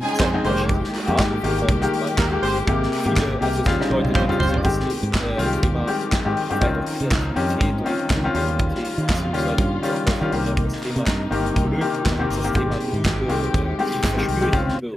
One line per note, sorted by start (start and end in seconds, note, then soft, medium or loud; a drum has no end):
0.00 0.33 C#3 medium
0.00 0.41 C#3 medium
0.00 0.33 G#3 medium
0.00 2.63 G#3 medium
0.00 0.34 C4 medium
0.00 0.43 C4 medium
0.00 0.34 D#4 loud
0.00 0.43 D#4 medium
0.00 0.47 F4 medium
0.00 0.41 G#4 loud
0.00 0.41 G#5 loud
0.09 closed hi-hat soft
0.19 0.38 F2 medium
0.19 0.29 G#3 medium
0.19 0.29 C4 medium
0.19 0.29 F4 medium
0.19 0.29 C5 medium
0.19 kick loud
0.19 snare loud
0.19 clap loud
0.19 closed hi-hat medium
0.33 0.44 C#3 medium
0.33 0.43 G#3 medium
0.33 0.45 C4 medium
0.33 0.45 D#4 loud
0.44 0.81 F1 loud
0.44 2.64 D#3 medium
0.44 0.94 D#3 medium
0.44 0.94 G#3 medium
0.44 0.78 G#3 loud
0.44 3.62 A#3 medium
0.44 0.94 A#3 medium
0.44 0.78 C4 medium
0.44 3.62 G4 medium
0.44 0.78 G4 loud
0.44 0.95 G4 medium
0.44 0.78 C5 loud
0.44 open hi-hat medium
0.58 closed hi-hat medium
0.69 kick loud
0.69 closed hi-hat soft
0.84 snare soft
0.94 clap medium
0.94 open hi-hat medium
1.08 1.16 F2 loud
1.08 1.33 D#3 medium
1.08 1.33 G#3 medium
1.08 1.33 A#3 medium
1.08 1.34 G4 medium
1.08 closed hi-hat soft
1.18 1.37 G#2 medium
1.18 kick loud
1.18 snare loud
1.18 clap medium
1.18 clap loud
1.18 closed hi-hat medium
1.43 1.62 G#1 medium
1.43 1.69 D#3 medium
1.43 1.69 G#3 medium
1.43 1.69 A#3 medium
1.43 1.70 G4 loud
1.43 open hi-hat medium
1.59 closed hi-hat soft
1.69 1.87 C2 loud
1.69 kick loud
1.69 closed hi-hat medium
1.82 2.14 D#3 loud
1.82 2.15 G#3 medium
1.82 2.15 A#3 medium
1.82 2.15 G4 loud
1.94 open hi-hat medium
2.07 closed hi-hat medium
2.17 2.36 D#2 medium
2.17 2.27 G3 medium
2.17 2.27 A#3 medium
2.17 2.27 D#4 medium
2.17 2.27 A#4 medium
2.17 kick loud
2.17 snare loud
2.17 clap loud
2.17 closed hi-hat medium
2.31 2.56 D#3 medium
2.31 2.57 G#3 medium
2.31 2.57 A#3 medium
2.31 2.57 G4 medium
2.42 2.61 G1 medium
2.42 2.59 G#3 medium
2.42 2.58 C4 medium
2.42 2.59 G4 loud
2.42 2.58 C5 loud
2.42 open hi-hat medium
2.57 closed hi-hat soft
2.67 2.86 G#1 loud
2.67 2.93 C3 medium
2.67 3.65 C3 medium
2.67 2.93 G#3 medium
2.67 2.93 A#3 medium
2.67 2.93 G4 medium
2.67 kick loud
2.67 closed hi-hat medium
2.83 snare soft
2.93 clap medium
2.93 open hi-hat medium
3.05 3.14 G#2 loud
3.05 3.31 C3 medium
3.05 3.31 G#3 medium
3.05 3.31 A#3 medium
3.05 3.31 G4 medium
3.05 closed hi-hat soft
3.16 3.35 G#1 loud
3.16 kick loud
3.16 snare loud
3.16 clap medium
3.16 clap loud
3.16 closed hi-hat medium
3.41 3.60 C2 medium
3.41 3.65 C3 medium
3.41 3.66 G#3 medium
3.41 3.66 A#3 medium
3.41 3.66 G4 loud
3.41 open hi-hat medium
3.56 closed hi-hat soft
3.66 3.76 D#2 loud
3.66 3.77 C#3 loud
3.66 4.64 C#3 medium
3.66 4.64 G3 medium
3.66 3.77 G3 medium
3.66 4.64 C4 medium
3.66 3.77 C4 medium
3.66 4.64 F4 medium
3.66 3.77 F4 loud
3.66 kick loud
3.66 snare medium
3.80 4.12 C#3 loud
3.80 4.13 G3 medium
3.80 4.13 C4 medium
3.80 4.13 D#4 medium
3.80 snare medium
3.90 4.01 A#1 medium
3.90 high tom medium
4.04 4.12 C2 medium
4.04 high tom medium
4.15 4.25 A#1 medium
4.15 4.24 G3 medium
4.15 4.24 C4 medium
4.15 4.24 F4 medium
4.15 4.24 C5 medium
4.15 kick loud
4.15 clap medium
4.15 mid tom medium
4.28 4.54 C#3 medium
4.28 4.54 G3 medium
4.28 4.54 C4 medium
4.28 4.54 F4 loud
4.28 mid tom medium
4.39 4.50 F#1 medium
4.39 4.60 G3 medium
4.39 4.61 C4 medium
4.39 4.61 F4 medium
4.39 4.61 C5 loud
4.39 floor tom loud
4.54 4.62 G1 medium
4.54 floor tom loud
4.64 4.83 G#1 loud
4.64 5.15 D#3 medium
4.64 8.32 D#3 medium
4.64 5.15 G#3 medium
4.64 6.61 G#3 medium
4.64 5.15 C4 medium
4.64 5.16 G4 loud
4.64 6.61 G4 medium
4.64 kick loud
4.64 closed hi-hat medium
4.80 snare soft
4.90 open hi-hat medium
5.03 5.11 G#2 loud
5.03 closed hi-hat soft
5.13 5.32 G#1 medium
5.13 kick loud
5.13 snare loud
5.13 clap medium
5.13 closed hi-hat medium
5.37 5.57 C2 medium
5.37 5.73 D#3 medium
5.37 5.73 G#3 medium
5.37 5.73 C4 medium
5.37 5.74 F4 medium
5.37 open hi-hat medium
5.53 closed hi-hat soft
5.63 5.81 D#2 loud
5.63 kick loud
5.63 closed hi-hat medium
5.87 6.13 D#3 medium
5.87 6.13 G#3 medium
5.87 6.13 C4 medium
5.87 6.14 G4 medium
5.87 open hi-hat medium
6.01 closed hi-hat soft
6.12 muted fingered electric bass stroke soft
6.12 kick loud
6.12 snare loud
6.12 clap medium
6.12 closed hi-hat medium
6.25 6.34 G#2 medium
6.25 6.42 D#3 medium
6.25 6.42 G#3 medium
6.25 6.42 C4 medium
6.25 6.42 G4 medium
6.37 open hi-hat medium
6.50 6.63 G2 medium
6.50 6.58 D#3 medium
6.50 6.58 G#3 medium
6.50 6.58 C4 medium
6.50 6.59 G4 medium
6.50 closed hi-hat soft
6.61 6.80 C#2 medium
6.61 7.12 D#3 medium
6.61 8.34 F3 medium
6.61 7.13 C4 medium
6.61 7.13 C#4 medium
6.61 8.34 D#4 medium
6.61 7.13 F4 medium
6.61 kick loud
6.61 closed hi-hat medium
6.86 open hi-hat medium
7.00 7.09 C#3 loud
7.00 closed hi-hat soft
7.10 7.30 C#2 medium
7.10 kick loud
7.10 snare loud
7.10 clap medium
7.10 clap loud
7.10 closed hi-hat medium
7.35 7.55 F2 medium
7.35 7.71 D#3 medium
7.35 7.71 C4 medium
7.35 7.71 C#4 medium
7.35 7.72 G4 medium
7.35 open hi-hat medium
7.50 closed hi-hat soft
7.61 7.79 G#2 medium
7.61 kick loud
7.61 closed hi-hat medium
7.85 8.11 D#3 medium
7.85 8.11 C4 medium
7.85 8.11 C#4 medium
7.85 8.12 F4 medium
7.85 open hi-hat medium
7.99 closed hi-hat soft
8.09 8.29 C#2 medium
8.09 kick loud
8.09 snare loud
8.09 clap loud
8.09 clap medium
8.09 closed hi-hat medium
8.24 8.33 D#3 medium
8.24 8.35 C4 medium
8.24 8.34 C#4 medium
8.24 8.34 F4 medium
8.34 8.72 D#2 loud
8.34 10.31 C#3 medium
8.34 9.14 D#3 medium
8.34 9.15 G3 medium
8.34 10.31 G3 medium
8.34 9.15 C#4 medium
8.34 10.31 F4 medium
8.34 9.15 F4 medium
8.34 open hi-hat medium
8.49 closed hi-hat soft
8.59 kick loud
8.59 closed hi-hat medium
8.75 snare soft
8.85 open hi-hat medium
8.98 9.11 D#3 loud
8.98 closed hi-hat soft
9.09 9.33 F2 medium
9.09 kick loud
9.09 snare loud
9.09 clap medium
9.09 clap loud
9.09 closed hi-hat medium
9.33 9.52 D#2 medium
9.33 9.68 D#3 medium
9.33 9.69 G3 medium
9.33 9.69 C#4 medium
9.33 9.69 F4 medium
9.33 open hi-hat medium
9.48 closed hi-hat soft
9.58 9.77 G2 medium
9.58 kick loud
9.58 closed hi-hat medium
9.82 10.08 D#3 medium
9.82 10.09 G3 medium
9.82 10.09 C#4 medium
9.82 10.09 F4 medium
9.82 open hi-hat medium
9.96 closed hi-hat soft
10.07 muted fingered electric bass stroke soft
10.07 kick loud
10.07 snare loud
10.07 clap loud
10.07 clap medium
10.07 closed hi-hat medium
10.21 10.30 D#3 medium
10.21 10.33 G3 medium
10.21 10.33 C#4 medium
10.21 10.33 F4 medium
10.32 10.69 C2 medium
10.32 14.49 C3 medium
10.32 11.12 D#3 medium
10.32 11.12 A#3 medium
10.32 12.53 A#3 medium
10.32 11.12 C4 medium
10.32 12.53 D#4 medium
10.32 11.13 G4 medium
10.32 open hi-hat medium
10.46 closed hi-hat soft
10.57 kick medium
10.57 closed hi-hat medium
10.72 snare soft
10.82 clap medium
10.82 open hi-hat medium
10.96 11.04 C3 medium
10.96 closed hi-hat soft
11.06 11.25 G2 medium
11.06 kick loud
11.06 snare loud
11.06 clap loud
11.06 clap medium
11.06 closed hi-hat medium
11.31 11.50 G1 medium
11.31 11.66 D#3 medium
11.31 11.66 A#3 medium
11.31 11.67 C4 medium
11.31 11.67 G4 medium
11.31 open hi-hat medium
11.46 closed hi-hat soft
11.56 11.75 C2 loud
11.56 kick loud
11.56 closed hi-hat medium
11.80 12.06 D#3 medium
11.80 12.06 A#3 medium
11.80 12.07 C4 medium
11.80 12.07 G4 medium
11.80 open hi-hat medium
11.95 closed hi-hat soft
12.05 12.24 D#2 medium
12.05 kick loud
12.05 snare loud
12.05 clap medium
12.05 closed hi-hat medium
12.19 12.35 D#3 medium
12.19 12.36 A#3 medium
12.19 12.36 C4 medium
12.19 12.36 G4 medium
12.30 12.49 G1 medium
12.30 open hi-hat medium
12.44 12.52 D#3 medium
12.44 12.52 A#3 medium
12.44 12.52 C4 medium
12.44 12.53 G4 medium
12.44 closed hi-hat medium
12.55 12.74 G#1 loud
12.55 13.06 D#3 medium
12.55 13.06 G#3 medium
12.55 14.51 G#3 medium
12.55 13.06 C4 medium
12.55 13.07 G4 medium
12.55 14.51 G4 medium
12.55 kick medium
12.55 closed hi-hat medium
12.71 snare soft
12.80 open hi-hat medium
12.93 13.02 G#2 medium
12.93 closed hi-hat soft
13.04 13.23 G#1 medium
13.04 kick loud
13.04 snare loud
13.04 clap medium
13.04 closed hi-hat medium
13.28 13.48 C2 medium
13.28 13.64 D#3 medium
13.28 13.64 G#3 medium
13.28 13.64 C4 medium
13.28 13.65 G4 medium
13.28 open hi-hat medium
13.44 closed hi-hat soft
13.54 13.72 D#2 medium
13.54 kick loud
13.54 closed hi-hat medium
13.79 14.04 D#3 medium
13.79 14.04 G#3 medium
13.79 14.05 C4 medium
13.79 14.05 G4 medium
13.79 open hi-hat soft
13.92 closed hi-hat soft
14.03 14.22 G#1 medium
14.03 kick loud
14.03 snare loud
14.03 clap loud
14.03 clap medium
14.03 closed hi-hat medium
14.17 14.33 D#3 medium
14.17 14.33 G#3 medium
14.17 14.34 C4 medium
14.17 14.34 G4 medium
14.29 14.47 C2 medium
14.29 open hi-hat medium
14.41 14.49 D#3 medium
14.41 14.49 G#3 medium
14.41 14.49 C4 medium
14.41 14.50 G4 medium
14.41 closed hi-hat soft
14.52 14.71 C#2 loud
14.52 14.81 D#3 medium
14.52 14.81 C4 medium
14.52 14.81 C#4 medium
14.52 14.81 F4 medium
14.52 14.81 F4 loud
14.52 14.81 C5 medium
14.52 kick loud
14.52 closed hi-hat medium
14.69 snare soft